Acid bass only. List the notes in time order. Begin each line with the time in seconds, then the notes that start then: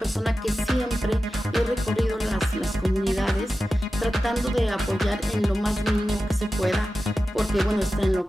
0.26 G#3
0.37 G#3
0.48 G#3
0.58 G#3
0.69 G#3
0.80 G#3
0.91 G#3
1.02 G#3
1.12 G#3
1.23 G#3
1.34 G#3
1.45 G#3
1.56 G#3
1.66 G#3
1.77 G#3
1.88 G#3
1.99 G#3
2.10 G#3
2.20 G#3
2.31 G#3
2.42 G#3
2.53 G#3
2.63 G#3
2.74 G#3
2.85 G#3
2.96 G#3
3.07 A#3
3.17 B3
3.28 G#3
3.39 D#4
3.50 G#3
3.61 G#3
3.71 G#3
3.82 G#3
3.93 G#3
4.04 G#3
4.15 G#3
4.25 G#3
4.36 G#3
4.47 G#3
4.58 G#3
4.69 G#3
4.79 G#3
4.90 G#3
5.01 G#3
5.12 G#3
5.22 G#3
5.33 G#3
5.44 G#3
5.55 G#3
5.66 G#3
5.76 G#3
5.87 G#3
5.98 G#3
6.09 G#3
6.20 G#3
6.30 G#3
6.41 G#3
6.52 G#3
6.63 G#3
6.74 G#3
6.84 G#3
6.95 G#3
7.06 G#3
7.17 G#3
7.27 G#3
7.38 G#3
7.49 G#3
7.60 G#3
7.71 G#3
7.81 G#3
7.92 G#3
8.03 G#3
8.14 G#3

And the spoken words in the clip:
persona que siempre he recorrido las, las comunidades tratando de apoyar en lo más mínimo que se pueda porque bueno, está en lo